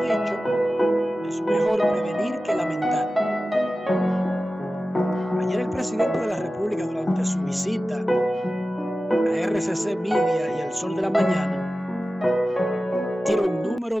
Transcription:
Already playing: E1 E2 G#4 B4 E5
0.10 G#3 E5
0.45 B2 B4
0.79 G#3 E4 G#4 B4
1.16 E3
1.47 G#3 B4
1.80 G#1 G#2 G#4 B4 D#5
2.14 B3 D#5
2.48 D#3 E5
2.82 B3 F#5
3.16 G#3 E5
3.52 B3 D#5
3.86 F#1 F#2 F#4 A#4 C#5
4.25 C#4
4.59 C#3
4.95 B1 B2
5.31 F#3
5.67 D#4
5.99 E2 C#5 E5
6.37 B2
6.72 E3
7.07 F#2
7.42 C#3
7.76 A3
8.08 B2 F#4 B4
8.44 F#3
8.78 D4
9.11 A2 E4 B4
9.45 E3
9.79 A3
10.11 E2 B4 F#5
10.48 B2
10.82 E3
11.15 F#2 E5
11.19 C#5
11.52 C#3
11.88 A#3
12.21 B2 B4 D#5
12.56 F#3 A4 C#5
12.92 B3 A4 C#5
13.25 D#4 F#4 C#5
13.64 B3

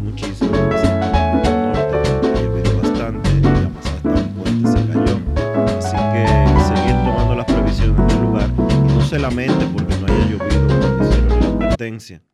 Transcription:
Already playing: G#1
0.22 snare, hi-hat pedal
0.41 F#2 A3 C#4 E4 G#4, snare
0.53 F#1 E4 A4 C#5, brush sweep, kick, snare
0.71 A4 C#5 E5, muted upright bass stroke
0.83 F#2 A3 C#4 E4 A4, kick, snare, hi-hat pedal
1.01 F#5, snare
1.13 E2 C#5 E5 G#5, brush sweep, kick, snare
1.32 A3 C#4 E4 B4
1.43 D#2 A4 C#5 F#5, kick, snare, hi-hat pedal
1.73 D2 A4 C5 E5, brush sweep, kick, snare
1.93 F#4 A4 D5
2.04 C2, kick, snare, hi-hat pedal
2.22 A3 C4 E4 F#4 A4 C5, snare
2.34 A1, brush sweep, kick, snare
2.64 G#1, kick, snare, hi-hat pedal
2.83 A3 B3 D4 A4, muted upright bass stroke, snare
2.94 G1, brush sweep, kick, snare
3.24 F#1, kick, snare, hi-hat pedal
3.43 A3 B3 D4 F#4, snare
3.54 F#2, brush sweep, kick, snare
3.72 muted upright bass stroke
3.85 D2, kick, snare, hi-hat pedal
4.04 A3 B3 D4 E4
4.15 G2, brush sweep, kick, snare
4.45 A#2, kick, snare, hi-hat pedal
4.64 A3 B3 D4 F4
4.75 A2, brush sweep, kick, snare
4.95 A3 B3 D4 F4
5.06 G2, kick, snare, hi-hat pedal
5.16 F2
5.26 D2
5.36 A2 E4 G#4 C#5, brush sweep, kick, snare
5.54 G#3 B3 C#4 E4 G#4 C#5 E5
5.66 F#2, kick, snare, hi-hat pedal
5.84 F#5, snare
5.94 G#2 C#5 E5 G#5, brush sweep, kick, snare
6.25 C#2 E5 A5, kick, snare, hi-hat pedal
6.29 C#5
6.45 G3 B3 D4 F#4, snare
6.56 E2 F#3 G3 B3 D4 B5, brush sweep, kick, snare
6.60 D5 G5
6.75 B4 G5, snare, ride
6.79 D5
6.87 B1, hi-hat pedal
7.06 C#5 E5 A5
7.18 A1, brush sweep, kick, snare
7.36 muted upright bass stroke
7.48 G1 G3 B3 C#4 E4, kick, snare, hi-hat pedal
7.67 snare
7.78 F#1, brush sweep, kick, snare
7.98 F#3 A3 B3 E4
8.08 A1, kick, snare, hi-hat pedal
8.39 B1, brush sweep, kick, snare
8.58 F#3 A3 B3 E4
8.69 C#2, kick, snare, hi-hat pedal
8.88 snare
8.99 D2, brush sweep, kick, snare
9.17 snare
9.30 E2, hi-hat pedal
9.48 D#3 F#3 A3 C4, snare
9.59 F2, snare
9.78 mid tom
9.89 F#2, snare, hi-hat pedal
10.08 C#3 F3 G#3 A#3, kick, crash
10.19 F2, brush sweep, kick, snare
10.40 C#5
10.50 C#2, kick, snare, hi-hat pedal
10.54 A#4
10.68 C#3 F3 G#3 C4 C5, snare
10.80 C2 A#4, brush sweep, kick, snare
10.99 C#3 F3 G#3 D#4
11.10 A#1, kick, snare, hi-hat pedal
11.29 G#4, snare
11.40 G#1 E3 G#3 B3 D#4, brush sweep, kick, snare
11.61 E5
11.70 B1, kick, snare, hi-hat pedal

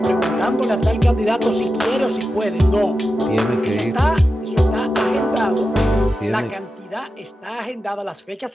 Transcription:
Already playing: A3 D4 F#4 G4 A4 B4 F#5 B5
0.02 A3 D4 F#4 G4 B4, tambourine
0.23 clap, closed hi-hat, tambourine
0.62 closed hi-hat, tambourine
0.83 kick, tambourine
1.02 kick, closed hi-hat, tambourine
1.40 A3 D4 F#4 G4 B4, closed hi-hat, tambourine
1.62 tambourine
1.81 clap, closed hi-hat, tambourine
2.21 closed hi-hat, tambourine
2.41 tambourine
2.59 A3 D4 F#4 G4 A4, kick, closed hi-hat, tambourine
3.00 closed hi-hat, tambourine
3.18 A3 D4 F#4 G4 B4, tambourine
3.39 clap, closed hi-hat, tambourine
3.79 closed hi-hat, tambourine
3.99 kick, tambourine
4.18 kick, closed hi-hat, tambourine
4.57 A3 D4 F#4 G4 B4, kick, closed hi-hat, tambourine
4.78 tambourine
4.96 A3 D4 F#4 G4 B4, clap, closed hi-hat, tambourine
5.16 A3 D4 F#4 G4 B4
5.36 closed hi-hat, tambourine
5.57 tambourine
5.74 G1 G3 A3 D4 F#4 G4 A4 B4 F#5, snare, crash
5.78 B4

